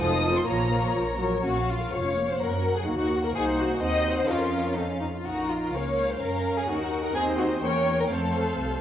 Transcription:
0.00 double bass section F1, viola section F3 F4, cello section D#4, violin section A4 C5 D#6
0.22 viola section F3 F4, violin section A4 C5
0.34 cello section C4, violin section C6
0.45 double bass section A#1, viola section F3 F4, cello section A#3, violin section A#4 C#5 A#5
0.70 viola section F3 F4, violin section A#4 C#5
0.94 double bass section A#1, viola section F3
1.19 viola section F#3, violin section A#4 C#5
1.44 double bass section A#1, viola section A#3 C#4, violin section F#4 F5
1.56 viola section C#4
1.68 viola section F4, violin section F4
1.79 viola section A#4
1.92 double bass section F1, cello section F3, viola section F4, violin section C#5
2.03 viola section C#4
2.14 viola section A#3
2.26 viola section C#4
2.30 violin section C5
2.38 double bass section F#2, cello section F#3, viola section A#3, violin section A#4 F#5
2.50 viola section C#4
2.61 viola section F#4
2.74 violin section G#4, viola section A#4
2.84 double bass section D#2, viola section A#3 D#4, cello section A#3
2.89 violin section F#4
2.98 viola section D#4
3.09 viola section F#4
3.22 viola section A#4, violin section A#4
3.34 double bass section C2, viola section D#4 C5, violin section G#4 F#5
3.59 violin section F#4
3.80 double bass section D#2, cello section C4, viola section D#4 C5, violin section D#5 F#5
4.18 violin section C5
4.28 double bass section F2, viola section C#4 A#4, cello section C#4, violin section F4 F5
4.76 viola section C4 A4, violin section D#4 F5
4.90 violin section C#4
5.01 violin section D#4
5.15 violin section F4
5.24 double bass section A#1, viola section D#4 A#4, violin section F#4 A#5
5.51 violin section F4
5.73 double bass section C#2, cello section A#3, viola section C#4, violin section C#5 F5
6.11 violin section C5
6.20 double bass section F#2, cello section C#4, viola section C#4 A#4, violin section A#4
6.57 violin section G#4
6.67 double bass section D#2, cello section D#4, viola section D#4 A#4, violin section F#4 F#5
7.04 violin section A#4
7.15 double bass section D#2, cello section C4, viola section D#4 C5, violin section G#4 D#5
7.38 violin section F#4
7.62 double bass section E2, cello section A#3, viola section C#4 A#4, violin section C#5 G5
8.00 violin section A#4
8.10 double bass section F2, cello section A3, viola section C4 C5, violin section A4 F5
8.60 double bass section C2

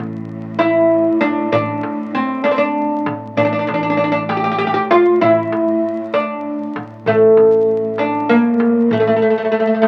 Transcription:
Already playing: upright bass A1, cello section A2
0.29 darbuka ka
0.59 oud E4, darbuka tek
1.21 oud D4, darbuka tek
1.52 upright bass A1, oud D4, darbuka dum
1.83 darbuka tek
2.15 oud C4, darbuka ka
2.44 oud D4, darbuka tek
2.51 oud C4
2.58 oud D4
3.06 upright bass A2, darbuka tek
3.36 upright bass A1, cello section A2, oud D4, darbuka dum
3.45 oud D4
3.53 oud D4
3.59 oud D4
3.67 upright bass A1, oud D4, darbuka tek
3.74 oud D4
3.83 oud D4
3.90 oud D4
3.97 oud D4
4.04 oud D4
4.12 oud D4
4.29 oud G4, darbuka tek
4.37 oud G4
4.44 oud G4
4.52 oud G4
4.59 oud G4
4.67 oud G4
4.74 oud G4
4.91 oud F4, darbuka tek
5.21 upright bass A1, oud E4, darbuka dum
5.53 darbuka tek
5.84 darbuka ka
6.14 oud D4, darbuka tek
6.76 upright bass A2, darbuka tek
7.06 upright bass A1, cello section A2, oud A3, darbuka dum
7.37 upright bass A1, darbuka tek
7.68 darbuka ka
7.98 oud D4, darbuka tek
8.29 oud A#3
8.60 darbuka tek
8.91 upright bass A1, oud A3, darbuka dum
9.00 oud A3
9.07 oud A3
9.16 oud A3
9.22 oud A3
9.30 oud A3
9.38 oud A3
9.45 oud A3
9.52 oud A3
9.60 oud A3
9.67 oud A3
9.74 oud A3
9.82 oud A3, darbuka tek

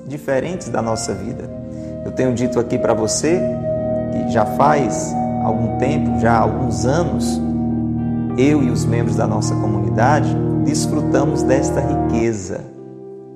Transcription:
0.22 synth drone D#2 A#2, analog synth pad A#3
0.31 church bells G#2
0.76 analog synth pad D#5
1.39 analog synth pad D#4
2.25 church bells F3
2.86 analog synth pad F#5
3.76 church bells D#3
8.66 analog synth pad F5
8.79 church bells G#4
8.84 analog synth pad F4

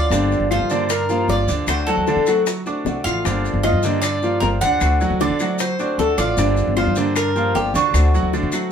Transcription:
Already playing: nylon-string guitar A3 C4 F#4, cuban tres D5
0.10 upright bass G1, nylon-string guitar D3 F3 A#3 D4 G4, grand piano D3 D4 D5, high bongo, maracas
0.31 high bongo, maracas
0.40 upright bass G1
0.51 grand piano F3 F4 F5, cuban tres C5, high bongo, claves, maracas
0.59 upright bass G2
0.70 grand piano D3 D4 D5, nylon-string guitar F3 A#3 D4 G4, maracas
0.89 cuban tres A#4, muted nylon-string guitar stroke, high bongo, claves, maracas
1.09 grand piano F3 F4 F5, nylon-string guitar F3 A#3 D4 G4, high bongo, maracas
1.28 upright bass G1, nylon-string guitar F3 A#3 D4 G4, cuban tres D5, high bongo, low bongo, maracas
1.47 upright bass D2, grand piano D3 D4 D5, high bongo, maracas
1.67 upright bass D2, nylon-string guitar D3 A3 C4 F#4, cuban tres C5, high bongo, claves, maracas
1.87 grand piano F#3 F#4 F#5, cuban tres A4, high bongo, maracas
1.97 upright bass D2
2.07 grand piano D3 D4 D5, high bongo, maracas
2.16 upright bass D3
2.26 grand piano F#3 F#4 F#5, nylon-string guitar A3 C4 F#4, claves, maracas
2.47 muted nylon-string guitar stroke, high bongo, maracas
2.66 nylon-string guitar A3 C4 F#4, grand piano D4 D5 D6, high bongo, maracas
2.85 upright bass C2, nylon-string guitar D3 A3 C4 F#4, high bongo, low bongo, maracas
3.04 upright bass A1, grand piano F3 F4 F5, cuban tres F5, high bongo, claves, maracas
3.24 upright bass G1, nylon-string guitar D3 F3 A#3 D4 G4, grand piano D3 D4 D5, high bongo, maracas
3.44 high bongo, maracas
3.54 upright bass G1
3.63 grand piano F3 F4 F5, cuban tres D#5, high bongo, claves, maracas
3.73 upright bass G2
3.83 grand piano D3 D4 D5, nylon-string guitar F3 A#3 D4 G4, maracas
4.02 cuban tres D5, high bongo, claves, maracas
4.22 grand piano F3 F4 F5, nylon-string guitar F3 A#3 D4 G4, high bongo, maracas
4.40 upright bass G1, nylon-string guitar F3 A#3 D4 G4, cuban tres A#4, high bongo, low bongo, maracas
4.61 upright bass D2, grand piano D3 D4 D5, cuban tres F#5, high bongo, maracas
4.81 upright bass D2, nylon-string guitar D3 A3 C4 F#4, high bongo, claves, maracas
5.01 grand piano F#3 F#4 F#5, high bongo, maracas
5.10 upright bass D2
5.20 grand piano D3 D4 D5, cuban tres D5, high bongo, maracas
5.30 upright bass D3
5.39 grand piano F#3 F#4 F#5, nylon-string guitar A3 C4 F#4, claves, maracas
5.59 cuban tres C5, muted nylon-string guitar stroke, high bongo, maracas
5.79 nylon-string guitar A3 C4 F#4, grand piano D4 D5 D6, high bongo, maracas
5.98 upright bass D2, nylon-string guitar D3 A3 C4 F#4, cuban tres A4, high bongo, low bongo, maracas
6.18 upright bass A1, grand piano F3 F4 F5, cuban tres D5, high bongo, claves, maracas
6.37 upright bass G1, nylon-string guitar D3 F3 A#3 D4 G4, grand piano D3 D4 D5, high bongo, maracas
6.57 high bongo, maracas
6.67 upright bass G1
6.76 grand piano F3 F4 F5, cuban tres C5, high bongo, claves, maracas
6.86 upright bass G2
6.96 grand piano D3 D4 D5, nylon-string guitar F3 A#3 D4 G4, maracas
7.16 cuban tres A#4, muted nylon-string guitar stroke, high bongo, claves, maracas
7.35 grand piano F3 F4 F5, nylon-string guitar F3 A#3 D4 G4, high bongo, maracas
7.55 upright bass G1, nylon-string guitar F3 A#3 D4 G4, cuban tres G4, high bongo, low bongo, maracas
7.74 upright bass D2, grand piano D3 D4 D5, cuban tres F#4, high bongo, maracas
7.94 upright bass D2, nylon-string guitar D3 A3 C4 F#4, high bongo, claves, maracas
8.14 grand piano F#3 F#4 F#5, high bongo, maracas
8.23 upright bass D2
8.33 grand piano D3 D4 D5, high bongo, maracas
8.43 upright bass D3
8.52 grand piano F#3 F#4 F#5, nylon-string guitar A3 C4 F#4, claves, maracas

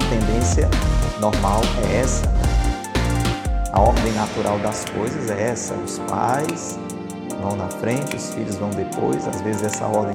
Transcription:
Already playing: soft synth lead A5
0.00 analog synth bass F1, supersaw synth F3 A3 C4 D#4 A4, snare, closed hi-hat
0.21 analog synth bass F1, supersaw synth F3 A3 C4 D#4 C5, soft synth lead F5, closed hi-hat
0.41 analog synth bass F2, supersaw synth F3 A3 C4 D#4 A4, closed hi-hat
0.52 soft synth lead D#5, kick
0.61 kick, closed hi-hat
0.72 analog synth bass F1, supersaw synth F3 A3 C4 D#4 C5, snare
0.82 analog synth bass D#1, supersaw synth G3 A#3 C4 D#4 A#4, soft synth lead D#5, kick, closed hi-hat, crash
1.02 analog synth bass D#1, supersaw synth G3 A#3 C4 D#4 A#4, closed hi-hat
1.13 soft synth lead D#5
1.22 closed hi-hat
1.33 analog synth bass D#1, supersaw synth G3 A#3 C4 D#4 A#4, snare
1.43 soft synth lead D#5, closed hi-hat
1.48 closed hi-hat
1.53 closed hi-hat
1.58 closed hi-hat
1.63 analog synth bass D#1, supersaw synth G3 A#3 C4 D#4 A#4, snare, closed hi-hat
1.74 soft synth lead D#5
1.83 analog synth bass D#1, supersaw synth G3 A#3 C4 D#4 C5, closed hi-hat
1.94 soft synth lead D#5
2.03 analog synth bass D#1, supersaw synth G3 A#3 C4 D#4 A#4, closed hi-hat
2.24 soft synth lead F5, kick, closed hi-hat
2.34 analog synth bass D#1, supersaw synth G3 A#3 C4 D#4 C5
2.44 analog synth bass A#1, supersaw synth D4 F4 G4 A#4 F5, soft synth lead G5, kick, closed hi-hat, crash
2.64 analog synth bass A#1, supersaw synth D4 F4 G4 A#4 F5, closed hi-hat
2.84 soft synth lead A5, closed hi-hat
2.95 analog synth bass A#1, supersaw synth D4 F4 G4 A#4 F5, snare
3.05 closed hi-hat
3.10 closed hi-hat
3.15 soft synth lead G5, closed hi-hat
3.20 closed hi-hat
3.25 analog synth bass A#1, supersaw synth D4 F4 G4 A#4 F5, snare, closed hi-hat
3.45 soft synth lead F5, kick, closed hi-hat
3.66 closed hi-hat
3.76 analog synth bass A#1, supersaw synth D4 F4 G4 A#4 A#5, soft synth lead D5, kick
3.86 kick, closed hi-hat
3.97 snare
4.05 string section F3 A#3 D4 G4, tine electric piano G3 A#3 D4 F4 A4, closed hi-hat, crash, downlifter
4.26 closed hi-hat
4.36 tine electric piano G3 A#3 D4 F4 A4
4.47 closed hi-hat
4.65 tine electric piano G3 A#3 D4 F4 A4, closed hi-hat
4.72 closed hi-hat
4.77 closed hi-hat
4.82 closed hi-hat
4.87 finger snap, closed hi-hat
5.07 closed hi-hat
5.28 closed hi-hat
5.48 closed hi-hat
5.67 tine electric piano G3 A#3 D4 F4 A4, closed hi-hat
5.88 closed hi-hat
5.98 tine electric piano G3 A#3 D4 F4 A4
6.08 closed hi-hat
6.27 tine electric piano G3 A#3 D4 F4, closed hi-hat
6.31 tine electric piano A4, closed hi-hat
6.40 closed hi-hat
6.44 closed hi-hat
6.49 finger snap, closed hi-hat
6.69 closed hi-hat
6.90 closed hi-hat
7.10 closed hi-hat
7.29 string section D#3 C4, tine electric piano G3 C4 D4 D#4 A#4, soft synth lead D#5, closed hi-hat
7.50 closed hi-hat
7.61 tine electric piano G3 C4 D4 D#4 A#4, soft synth lead D#5
7.71 closed hi-hat
7.89 tine electric piano G3 A#3 C4 D#4, soft synth lead D#5, closed hi-hat
7.93 tine electric piano A#4, closed hi-hat
8.02 closed hi-hat
8.07 closed hi-hat
8.11 finger snap, closed hi-hat
8.22 soft synth lead D#5
8.32 closed hi-hat
8.42 soft synth lead D#5
8.52 closed hi-hat
8.72 soft synth lead F5, closed hi-hat
8.92 tine electric piano G3 C4 D4 D#4 A#4, soft synth lead G5, closed hi-hat
9.13 closed hi-hat
9.23 tine electric piano G3 C4 D4 D#4 A#4
9.33 soft synth lead A5, closed hi-hat
9.52 tine electric piano G3 C4 D4 D#4 A#4, closed hi-hat
9.59 closed hi-hat
9.64 soft synth lead G5, closed hi-hat
9.69 closed hi-hat
9.73 finger snap, closed hi-hat, swell
9.92 tine electric piano G3 C4 D4 D#4 A4, soft synth lead F5, closed hi-hat

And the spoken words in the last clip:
tendência normal é essa, não é? A ordem natural das coisas é essa: os pais vão na frente, os filhos vão depois. Às vezes essa ordem